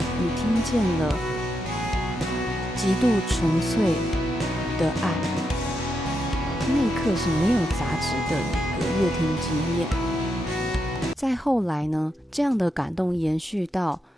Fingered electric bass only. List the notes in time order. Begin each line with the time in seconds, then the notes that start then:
0.00 E1
0.27 E1
0.55 E1
1.10 B1
1.37 B1
1.65 A1
1.93 B1
2.20 B1
2.47 B1
2.75 B1
3.31 B1
3.57 B1
3.85 A1
4.13 B1
4.40 B1
4.67 B1
4.95 F#2
5.50 E1
5.77 E1
6.05 C#2
6.33 E1
6.60 E1
6.88 E1
7.16 E1
7.71 E1
7.98 E1
8.26 C#2
8.53 E1
8.81 E1
9.08 E1
9.36 E1
9.91 B1
10.19 B1
10.46 A1
10.74 B1
11.02 B1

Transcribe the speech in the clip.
你听见了极度纯粹的爱。那一刻是没有杂质的一个乐听经验。再后来呢，这样的感动延续到